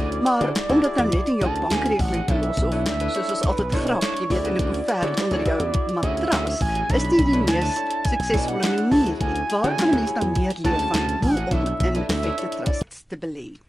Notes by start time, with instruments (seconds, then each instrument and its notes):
Already playing: slap bass D2, clean electric guitar C#4 F#4, grand piano E4 F#4 G#4 D5, analog synth lead D5
0.00 clean electric guitar G#4
0.12 muted clean electric guitar stroke, closed hi-hat
0.26 muted clean electric guitar stroke, closed hi-hat
0.40 slap bass D3, clean electric guitar C#4 F#4 A4, grand piano E4 F#4 G#4 D5, closed hi-hat
0.55 muted clean electric guitar stroke, snare, clap, closed hi-hat
0.69 slap bass D2, clean electric guitar C#4 F#4 A4, grand piano E4 F#4 G#4 D5, closed hi-hat
0.83 grand piano E4 F#4 G#4 D5, muted clean electric guitar stroke, closed hi-hat
0.98 slap bass E2, muted clean electric guitar stroke, closed hi-hat
1.12 muted clean electric guitar stroke, kick, closed hi-hat
1.27 muted clean electric guitar stroke, closed hi-hat
1.41 slap bass D2, clean electric guitar C#4 F#4 G#4, grand piano E4 F#4 G#4 D5, analog synth lead A5, kick, closed hi-hat
1.56 muted clean electric guitar stroke, closed hi-hat
1.70 slap bass D2, clean electric guitar C#4 F#4 G#4, analog synth lead G#5, snare, clap, closed hi-hat
1.85 muted clean electric guitar stroke, closed hi-hat
1.99 slap bass A1, analog synth lead F#5, muted clean electric guitar stroke, kick, open hi-hat
2.14 clean electric guitar C#4 F#4 G#4, closed hi-hat
2.28 slap bass B1, clean electric guitar D4 E4 A4, grand piano D4 E4 A4 C#5, analog synth lead E5, kick, closed hi-hat
2.43 muted clean electric guitar stroke, closed hi-hat
2.57 slap bass B1, muted clean electric guitar stroke, kick, closed hi-hat
2.71 grand piano D4 E4 A4 C#5, clean electric guitar D4 E4 B4, closed hi-hat
2.86 slap bass D2, analog synth lead E5, snare, clap, closed hi-hat
3.00 grand piano D4 E4 A4 B4, clean electric guitar D4 E4 B4, closed hi-hat
3.15 grand piano D4 E4 A4 C#5, muted clean electric guitar stroke, closed hi-hat
3.29 muted clean electric guitar stroke, closed hi-hat
3.43 analog synth lead B4, muted clean electric guitar stroke, kick, closed hi-hat
3.58 slap bass B1, muted clean electric guitar stroke, closed hi-hat
3.72 slap bass B2, grand piano D4 E4 A4 C#5, clean electric guitar D4 E4 A4, analog synth lead C#5, kick, closed hi-hat
3.87 muted clean electric guitar stroke, closed hi-hat
4.01 clean electric guitar D4 E4 A4, snare, clap, closed hi-hat
4.16 muted clean electric guitar stroke, closed hi-hat
4.30 slap bass D2, grand piano E4 F#4 G#4 D5, analog synth lead D5, muted clean electric guitar stroke, kick, open hi-hat
4.45 clean electric guitar C#4 F#4 G#4, closed hi-hat
4.59 slap bass D2, clean electric guitar C#4 F#4 G#4, kick, closed hi-hat
4.74 muted clean electric guitar stroke, closed hi-hat
4.88 muted clean electric guitar stroke, closed hi-hat
5.02 slap bass D3, clean electric guitar C#4 F#4 A4, grand piano E4 F#4 G#4 C#5, closed hi-hat
5.17 muted clean electric guitar stroke, snare, clap, closed hi-hat
5.31 slap bass D2, clean electric guitar C#4 F#4 A4, grand piano E4 F#4 G#4 C#5, closed hi-hat
5.45 grand piano E4 F#4 G#4 E5, muted clean electric guitar stroke, kick, closed hi-hat
5.60 slap bass E2, muted clean electric guitar stroke, closed hi-hat
5.74 muted clean electric guitar stroke, kick, closed hi-hat
5.89 muted clean electric guitar stroke, closed hi-hat
6.03 slap bass D2, clean electric guitar C#4 F#4 G#4, grand piano E4 F#4 G#4 C#5, analog synth lead E5, kick, closed hi-hat
6.17 muted clean electric guitar stroke, closed hi-hat
6.32 slap bass D2, clean electric guitar C#4 F#4 G#4, snare, clap, closed hi-hat
6.47 muted clean electric guitar stroke, closed hi-hat
6.61 slap bass A1, analog synth lead G#5, muted clean electric guitar stroke, kick, open hi-hat
6.75 clean electric guitar C#4 F#4 G#4, closed hi-hat
6.89 slap bass B1, grand piano D4 E4 A4 C#5, clean electric guitar D4 E4 A4, analog synth lead B5, kick, closed hi-hat
7.04 muted clean electric guitar stroke, closed hi-hat
7.18 slap bass B1, muted clean electric guitar stroke, kick, closed hi-hat
7.33 grand piano D4 E4 A4 C#5, clean electric guitar D4 E4 B4, closed hi-hat
7.47 slap bass D2, analog synth lead A5, muted clean electric guitar stroke, snare, clap, closed hi-hat
7.61 grand piano D4 E4 A4 C#5, clean electric guitar D4 E4 B4, closed hi-hat
7.76 grand piano D4 E4 A4 C#5, muted clean electric guitar stroke, closed hi-hat
7.91 muted clean electric guitar stroke, closed hi-hat
8.05 analog synth lead G#5, muted clean electric guitar stroke, kick, closed hi-hat
8.19 slap bass B1, muted clean electric guitar stroke, closed hi-hat
8.33 slap bass B2, grand piano D4 E4 A4 C#5, clean electric guitar D4 E4 A4, kick, closed hi-hat
8.48 analog synth lead F#5, muted clean electric guitar stroke, closed hi-hat
8.63 clean electric guitar D4 E4 A4, snare, clap, closed hi-hat
8.77 muted clean electric guitar stroke, closed hi-hat
8.91 slap bass D2, grand piano E4 F#4 G#4 C#5, analog synth lead A5, muted clean electric guitar stroke, kick, open hi-hat
9.06 clean electric guitar C#4 F#4 G#4, closed hi-hat
9.21 slap bass D2, clean electric guitar C#4 F#4 G#4, analog synth lead G#5, kick, closed hi-hat
9.35 muted clean electric guitar stroke, closed hi-hat
9.49 muted clean electric guitar stroke, closed hi-hat
9.63 slap bass D3, clean electric guitar C#4 F#4 A4, grand piano E4 F#4 G#4 C#5, analog synth lead G#5, closed hi-hat
9.78 muted clean electric guitar stroke, snare, clap, closed hi-hat
9.92 slap bass D2, clean electric guitar C#4 F#4 A4, grand piano E4 F#4 G#4 C#5, closed hi-hat
10.06 grand piano E4 F#4 G#4 C#5, muted clean electric guitar stroke, closed hi-hat
10.21 slap bass E2, muted clean electric guitar stroke, closed hi-hat
10.35 muted clean electric guitar stroke, kick, closed hi-hat
10.50 muted clean electric guitar stroke, closed hi-hat
10.64 slap bass D2, grand piano G#3 E4 F#4 C#5, clean electric guitar C#4 F#4 G#4, analog synth lead A5, kick, closed hi-hat
10.79 muted clean electric guitar stroke, closed hi-hat
10.93 slap bass D2, clean electric guitar C#4 F#4 G#4, snare, clap, closed hi-hat
11.08 muted clean electric guitar stroke, closed hi-hat
11.22 slap bass A1, analog synth lead F#5, muted clean electric guitar stroke, kick, open hi-hat
11.37 clean electric guitar C#4 F#4 G#4, closed hi-hat
11.51 slap bass B1, grand piano D4 E4 A4 C#5, clean electric guitar D4 E4 A4, analog synth lead E5, kick, closed hi-hat
11.66 muted clean electric guitar stroke, closed hi-hat
11.80 slap bass B1, analog synth lead E5, muted clean electric guitar stroke, kick, closed hi-hat
11.94 grand piano D4 E4 A4 E5, clean electric guitar D4 E4 B4, closed hi-hat
12.09 slap bass D2, analog synth lead E5, muted clean electric guitar stroke, snare, clap, closed hi-hat
12.23 grand piano D4 E4 A4 C#5, clean electric guitar D4 E4 B4, closed hi-hat
12.37 grand piano D4 E4 A4 C#5, muted clean electric guitar stroke, closed hi-hat
12.52 muted clean electric guitar stroke, closed hi-hat
12.66 analog synth lead D5, muted clean electric guitar stroke, kick, closed hi-hat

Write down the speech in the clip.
maar om dit nou net in jou bankrekening te los of soos ons altyd grap, jy weet in 'n koevert onder jou matras, is nie die mees suksesvolle manier nie. Waar kan nee. 'n mens nou meer leer van hoe om in effekte trusts te belê?